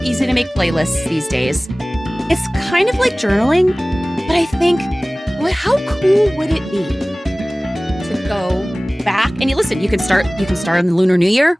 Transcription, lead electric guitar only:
0.00 0.52 D5 medium
0.57 1.03 C#5 medium
1.06 1.52 A4 medium
1.81 2.51 A5 medium
2.54 3.01 G5 medium
3.04 3.50 D#5 medium
3.78 4.49 A5 loud
4.54 5.00 G5 medium
5.03 5.49 D#5 medium
5.77 6.23 D5 medium
6.26 6.51 D#5 loud
6.51 7.22 C#5 medium
7.26 7.72 E5 medium
7.76 8.00 F#5 loud
8.01 8.72 D5 medium
10.00 10.13 F#5 medium
10.15 10.25 G#5 loud
10.25 10.39 E5 medium
10.39 10.50 D5 medium
10.50 10.63 D#5 medium
10.65 10.74 G4 medium
10.75 10.82 A#4 medium

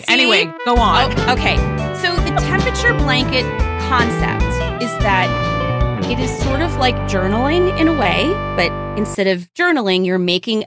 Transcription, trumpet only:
0.18 0.40 D4 medium
0.38 0.58 E4 medium
0.59 1.14 B4 medium
1.21 1.29 A4 medium
1.39 1.81 G4 medium
1.80 2.22 F#4 medium
2.21 3.02 G4 medium
3.01 3.20 D4 medium
3.19 3.40 E4 medium
3.39 3.62 B4 medium
3.60 4.02 A4 medium
4.00 4.42 G4 medium
4.40 4.71 B4 medium
4.69 4.79 G4 medium
4.78 5.01 E5 medium
5.00 6.01 D5 loud
6.39 9.15 D5 medium

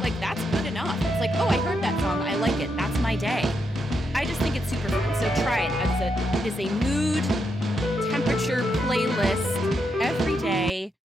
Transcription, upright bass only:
0.04 0.51 E2 medium
0.53 0.99 F#2 medium
1.01 1.48 G2 medium
1.50 1.96 F#2 medium
1.98 2.28 E2 medium
2.31 muted upright bass stroke soft
2.46 2.93 C#2 medium
2.95 3.42 B1 medium
3.44 3.90 G#1 medium
3.92 4.38 E1 medium
4.40 4.87 F#1 medium
4.89 5.35 G#1 medium
5.37 5.83 A1 medium
5.85 6.32 B1 medium
6.33 6.80 D#2 medium
6.82 7.28 F#2 medium
7.30 7.76 G#2 medium
7.78 8.25 A2 medium
8.26 8.73 B2 medium
8.74 9.21 A2 medium
9.23 9.70 F#2 medium
9.71 10.18 E2 medium
10.20 10.66 D2 medium

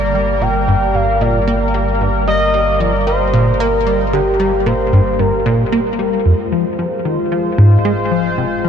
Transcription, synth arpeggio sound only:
0.15 0.27 G3 medium
0.42 0.49 A#2 medium
0.68 0.75 G2 medium
0.95 1.07 G2 medium
1.21 1.40 A#2 loud
1.48 1.55 A#3 loud
1.74 1.93 G3 medium
2.01 2.08 G2 medium
2.27 2.40 G3 medium
2.54 2.61 G3 medium
2.80 2.93 F3 medium
3.07 3.25 G3 medium
3.34 3.52 A#2 loud
3.60 3.68 A#3 loud
3.87 4.05 G3 medium
4.13 4.21 D3 medium
4.40 4.52 G3 medium
4.66 4.74 A#2 medium
4.93 5.00 G2 loud
5.19 5.32 G2 medium
5.46 5.64 A#2 loud
5.72 5.80 A#3 loud
5.99 6.18 G3 medium
6.25 6.33 F2 medium
6.52 6.65 F3 medium
6.79 6.86 F3 medium
7.05 7.18 D#3 medium
7.32 7.50 F3 medium
7.58 7.77 G#2 loud
7.85 7.92 G#3 loud
8.11 8.30 F3 medium
8.38 8.45 C3 medium
8.65 8.69 F3 medium

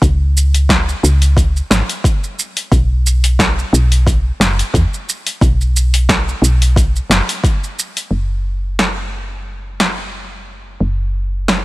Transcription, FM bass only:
0.02 0.94 C#2 loud
1.03 1.61 C#2 medium
1.71 1.82 G#1 medium
2.72 3.63 B1 loud
3.73 4.31 B1 loud
4.40 4.62 F#1 loud
4.74 4.85 E2 medium
5.41 6.33 B1 loud
6.42 7.00 B1 medium
7.10 7.21 F#1 medium
8.11 10.77 F#1 medium
10.80 11.65 F#1 medium

